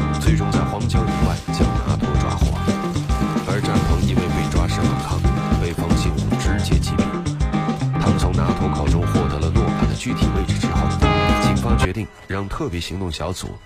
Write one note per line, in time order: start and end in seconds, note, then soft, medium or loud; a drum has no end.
0.00 0.24 D2 medium
0.00 0.16 D#3 medium
0.00 0.12 F3 medium
0.00 0.17 G#3 medium
0.00 0.17 C4 medium
0.00 0.17 G4 medium
0.00 shekere soft
0.14 shekere medium
0.26 0.51 G#1 loud
0.26 0.51 D#3 medium
0.26 kick medium
0.26 closed hi-hat medium
0.26 high conga soft
0.26 low conga medium
0.26 shekere medium
0.40 0.52 G#3 soft
0.40 0.52 C4 soft
0.40 0.53 G4 medium
0.40 closed hi-hat soft
0.53 0.67 C2 medium
0.53 0.78 D3 medium
0.53 0.70 D#3 medium
0.53 0.70 G#3 medium
0.53 0.71 C4 medium
0.53 0.71 G4 medium
0.53 snare medium
0.53 closed hi-hat medium
0.53 high conga medium
0.53 shekere medium
0.68 closed hi-hat soft
0.68 shekere soft
0.80 0.94 F1 medium
0.80 closed hi-hat medium
0.80 high conga soft
0.80 shekere medium
0.94 1.06 C2 medium
0.94 1.06 F3 medium
0.94 1.06 G#3 soft
0.94 1.07 C4 soft
0.94 1.07 G4 medium
0.94 kick medium
0.94 shekere medium
1.07 1.24 D#3 medium
1.07 1.32 D#3 medium
1.07 1.24 G#3 medium
1.07 1.25 C4 medium
1.07 1.25 G4 medium
1.07 open hi-hat medium
1.07 high conga medium
1.07 shekere soft
1.22 1.34 G#1 medium
1.22 kick medium
1.22 snare medium
1.34 closed hi-hat medium
1.34 high conga soft
1.34 shekere medium
1.48 1.60 G#3 soft
1.48 1.60 C4 medium
1.48 1.61 G4 soft
1.48 muted fingered electric bass stroke soft
1.48 closed hi-hat soft
1.48 low conga medium
1.60 1.75 A#1 medium
1.60 1.78 D#3 medium
1.60 1.78 G#3 soft
1.60 1.78 C4 medium
1.60 1.79 G4 medium
1.60 kick medium
1.60 snare medium
1.60 closed hi-hat medium
1.60 high conga loud
1.60 shekere medium
1.75 kick medium
1.75 snare soft
1.75 closed hi-hat soft
1.75 shekere soft
1.87 2.01 G#1 medium
1.87 closed hi-hat medium
1.87 high conga medium
1.87 shekere medium
2.02 2.27 C3 medium
2.02 2.14 G#3 soft
2.02 2.15 G4 medium
2.02 muted fingered electric bass stroke soft
2.02 muted clean electric guitar stroke soft
2.02 snare medium
2.14 2.39 F1 medium
2.14 2.32 D#3 medium
2.14 2.32 G#3 medium
2.14 2.33 C4 medium
2.14 2.33 G4 medium
2.14 kick medium
2.14 closed hi-hat soft
2.14 shekere soft
2.28 closed hi-hat soft
2.28 shekere medium
2.41 2.66 F1 medium
2.41 kick loud
2.41 closed hi-hat medium
2.41 high conga soft
2.41 low conga medium
2.41 shekere medium
2.56 2.67 G#3 soft
2.56 2.68 G4 medium
2.56 muted clean electric guitar stroke medium
2.67 2.85 D#3 medium
2.67 2.82 G3 medium
2.67 2.86 C4 medium
2.67 2.86 G4 medium
2.67 muted clean electric guitar stroke medium
2.67 snare medium
2.67 closed hi-hat medium
2.67 high conga medium
2.67 shekere medium
2.83 2.95 F3 medium
2.83 snare soft
2.83 shekere soft
2.95 3.20 D3 medium
2.95 closed hi-hat medium
2.95 high conga soft
2.95 shekere medium
3.09 3.21 G#3 soft
3.09 3.21 C4 medium
3.09 3.22 G4 medium
3.09 kick medium
3.09 snare soft
3.09 closed hi-hat soft
3.09 shekere medium
3.21 3.46 D#3 medium
3.21 3.39 D#3 medium
3.21 3.39 G#3 medium
3.21 3.39 C4 medium
3.21 3.40 G4 medium
3.21 open hi-hat medium
3.21 high conga medium
3.21 low conga medium
3.21 shekere soft
3.36 snare medium
3.48 3.62 C3 medium
3.48 snare soft
3.48 closed hi-hat medium
3.48 high conga soft
3.48 shekere medium
3.63 3.75 D#3 medium
3.63 3.74 G#3 soft
3.63 3.75 C4 medium
3.63 3.76 G4 medium
3.63 low conga medium
3.74 3.90 F1 medium
3.74 3.93 D#3 medium
3.74 3.89 D#3 medium
3.74 3.93 G#3 medium
3.74 3.93 C4 medium
3.74 3.94 G4 medium
3.74 snare medium
3.74 closed hi-hat soft
3.74 high conga medium
3.74 shekere medium
3.90 4.15 C3 medium
3.90 kick medium
3.90 snare soft
3.90 closed hi-hat soft
3.90 shekere soft
4.02 4.16 C2 medium
4.02 closed hi-hat medium
4.02 high conga medium
4.02 shekere medium
4.16 4.42 F3 medium
4.16 4.28 G#3 soft
4.16 4.29 C4 medium
4.16 4.29 G4 soft
4.16 muted fingered electric bass stroke soft
4.16 snare medium
4.28 4.54 D2 medium
4.28 4.47 D#3 medium
4.28 4.47 G#3 medium
4.28 4.47 C4 medium
4.28 4.47 G4 medium
4.28 closed hi-hat soft
4.28 high conga medium
4.28 shekere soft
4.43 shekere medium
4.55 4.81 G#1 loud
4.55 4.80 D#3 medium
4.55 kick medium
4.55 closed hi-hat medium
4.55 high conga soft
4.55 low conga medium
4.55 shekere medium
4.71 4.83 G#3 soft
4.71 4.83 C4 medium
4.71 4.83 G4 medium
4.71 closed hi-hat soft
4.82 4.97 C2 medium
4.82 5.07 D3 medium
4.82 5.01 D#3 medium
4.82 5.01 G#3 medium
4.82 5.01 C4 medium
4.82 5.01 G4 medium
4.82 snare medium
4.82 closed hi-hat medium
4.82 high conga medium
4.82 shekere medium
4.97 closed hi-hat soft
4.97 shekere soft
5.09 5.24 F1 medium
5.09 closed hi-hat medium
5.09 high conga soft
5.09 shekere medium
5.24 5.36 C2 medium
5.24 5.36 F3 medium
5.24 5.36 G#3 medium
5.24 5.37 C4 medium
5.24 5.37 G4 medium
5.24 kick medium
5.24 snare soft
5.24 shekere medium
5.36 5.61 D#3 medium
5.36 5.54 D#3 medium
5.36 5.55 G#3 medium
5.36 5.55 C4 medium
5.36 5.55 G4 medium
5.36 open hi-hat medium
5.36 high conga medium
5.36 shekere soft
5.51 5.64 G#1 medium
5.51 kick medium
5.51 snare medium
5.64 closed hi-hat medium
5.64 high conga soft
5.64 shekere medium
5.78 5.89 G#3 soft
5.78 5.89 C4 soft
5.78 muted fingered electric bass stroke soft
5.78 closed hi-hat soft
5.78 low conga medium
5.89 6.05 A#1 medium
5.89 6.08 D#3 medium
5.89 6.15 D#3 medium
5.89 6.08 G#3 medium
5.89 6.08 C4 medium
5.89 6.08 G4 medium
5.89 kick medium
5.89 snare medium
5.89 closed hi-hat soft
5.89 high conga medium
5.89 shekere medium
6.05 kick medium
6.05 closed hi-hat soft
6.05 shekere soft
6.17 6.32 G#1 loud
6.17 closed hi-hat medium
6.17 high conga medium
6.17 shekere medium
6.31 6.56 C3 medium
6.31 6.44 G#3 soft
6.31 6.44 C4 soft
6.31 6.45 G4 soft
6.31 muted fingered electric bass stroke soft
6.31 snare medium
6.44 6.70 F1 medium
6.44 6.62 D#3 medium
6.44 6.62 G#3 medium
6.44 6.63 C4 medium
6.44 muted clean electric guitar stroke medium
6.44 kick medium
6.44 closed hi-hat medium
6.44 shekere soft
6.59 closed hi-hat soft
6.59 shekere medium
6.71 6.97 F1 medium
6.71 kick medium
6.71 closed hi-hat medium
6.71 high conga soft
6.71 low conga medium
6.71 shekere medium
6.86 6.98 G#3 soft
6.86 6.99 G4 medium
6.98 7.16 D#3 medium
6.98 7.12 G3 medium
6.98 7.16 G#3 medium
6.98 7.16 C4 medium
6.98 7.17 G4 medium
6.98 snare medium
6.98 closed hi-hat soft
6.98 high conga medium
6.98 shekere medium
7.13 7.25 F3 medium
7.13 snare soft
7.13 shekere soft
7.26 7.50 D3 medium
7.26 closed hi-hat medium
7.26 high conga soft
7.26 shekere medium
7.40 7.51 G#3 soft
7.40 7.52 C4 medium
7.40 kick medium
7.40 closed hi-hat soft
7.40 shekere medium
7.52 7.78 D#3 medium
7.52 7.70 G#3 medium
7.52 7.70 C4 medium
7.52 7.70 G4 medium
7.52 muted clean electric guitar stroke medium
7.52 open hi-hat medium
7.52 high conga medium
7.52 shekere soft
7.68 snare medium
7.79 7.94 C3 medium
7.79 closed hi-hat medium
7.79 high conga soft
7.79 shekere medium
7.93 8.06 D#3 medium
7.93 8.05 G#3 soft
7.93 8.05 C4 medium
7.93 8.06 G4 medium
7.93 low conga medium
8.05 8.20 F1 medium
8.05 8.23 D#3 medium
8.05 8.20 D#3 medium
8.05 8.23 G#3 medium
8.05 8.24 C4 medium
8.05 8.24 G4 medium
8.05 snare medium
8.05 closed hi-hat medium
8.05 high conga medium
8.05 shekere medium
8.20 8.46 C3 medium
8.20 kick medium
8.20 closed hi-hat soft
8.20 shekere soft
8.33 8.48 C2 medium
8.33 closed hi-hat medium
8.33 high conga medium
8.33 shekere medium
8.47 8.72 F3 medium
8.47 8.59 G#3 soft
8.47 8.60 C4 soft
8.47 8.60 G4 medium
8.47 muted fingered electric bass stroke soft
8.47 snare medium
8.60 8.86 D2 medium
8.60 8.77 D#3 medium
8.60 8.78 C4 medium
8.60 8.78 G4 medium
8.60 muted clean electric guitar stroke medium
8.60 closed hi-hat soft
8.60 high conga medium
8.60 shekere soft
8.75 shekere medium
8.87 9.12 G#1 loud
8.87 muted clean electric guitar stroke medium
8.87 kick medium
8.87 closed hi-hat medium
8.87 high conga soft
8.87 low conga medium
8.87 shekere medium
9.02 9.13 G#3 soft
9.02 9.13 C4 medium
9.02 9.14 G4 medium
9.02 closed hi-hat soft
9.14 9.29 C2 medium
9.14 9.38 D3 medium
9.14 9.31 D#3 medium
9.14 9.31 G#3 medium
9.14 9.31 C4 medium
9.14 9.32 G4 medium
9.14 snare medium
9.14 closed hi-hat soft
9.14 high conga medium
9.14 shekere medium
9.29 closed hi-hat soft
9.29 shekere soft
9.41 9.55 F1 medium
9.41 snare soft
9.41 closed hi-hat medium
9.41 high conga soft
9.41 shekere medium
9.56 9.67 C2 medium
9.56 9.67 F3 medium
9.56 9.67 G#3 soft
9.56 9.67 C4 medium
9.56 9.67 G4 medium
9.56 kick medium
9.56 snare soft
9.56 shekere medium
9.67 9.92 D#3 medium
9.67 9.85 G#3 medium
9.67 9.85 C4 medium
9.67 9.85 G4 medium
9.67 open hi-hat medium
9.67 high conga medium
9.67 shekere soft
9.82 9.94 G#1 medium
9.82 kick medium
9.82 snare medium
9.94 closed hi-hat medium
9.94 shekere medium
10.09 10.21 G#3 soft
10.09 10.22 C4 soft
10.09 10.22 G4 medium
10.09 muted fingered electric bass stroke soft
10.09 closed hi-hat soft
10.09 low conga medium
10.21 10.35 A#1 medium
10.21 10.46 D#3 medium
10.21 10.39 D#3 medium
10.21 10.39 G#3 medium
10.21 10.40 C4 medium
10.21 10.40 G4 medium
10.21 kick medium
10.21 snare medium
10.21 closed hi-hat medium
10.21 high conga medium
10.21 shekere medium
10.36 kick medium
10.36 closed hi-hat soft
10.36 shekere soft
10.48 10.62 G#1 medium
10.48 closed hi-hat medium
10.48 high conga medium
10.48 shekere medium
10.63 10.87 C3 medium
10.63 10.74 G#3 soft
10.63 10.74 C4 soft
10.63 10.75 G4 medium
10.63 muted fingered electric bass stroke soft
10.63 snare medium
10.75 11.00 F1 medium
10.75 10.92 D#3 medium
10.75 10.92 G#3 medium
10.75 10.92 C4 medium
10.75 10.93 G4 medium
10.75 kick medium
10.75 closed hi-hat medium
10.75 high conga medium
10.75 shekere soft
10.90 closed hi-hat soft
10.90 shekere medium
11.00 11.27 F1 loud
11.00 11.51 G#2 loud
11.00 11.26 D3 medium
11.00 11.17 D#3 medium
11.00 11.52 G#3 loud
11.00 11.17 G#3 medium
11.00 11.16 C4 medium
11.00 11.16 G4 medium
11.00 11.52 G#4 loud
11.00 kick loud
11.00 crash loud
11.00 high conga soft
11.00 low conga medium
11.00 shekere medium
11.17 11.28 G#3 soft
11.17 11.29 C4 medium
11.17 11.29 G4 medium
11.29 11.46 D#3 medium
11.29 11.46 G#3 medium
11.29 11.46 G4 medium
11.29 kick medium
11.29 snare medium
11.29 closed hi-hat medium
11.29 high conga loud
11.29 shekere soft
11.43 11.80 C2 medium
11.43 11.67 C3 medium
11.43 snare medium
11.43 closed hi-hat soft
11.55 snare soft
11.55 closed hi-hat medium
11.55 high conga soft
11.55 shekere loud
11.69 11.81 G#3 soft
11.69 11.82 C4 medium
11.69 11.82 G4 medium
11.69 kick medium
11.69 high conga medium
11.81 11.85 C3 loud
11.81 11.85 D#3 medium
11.81 low conga medium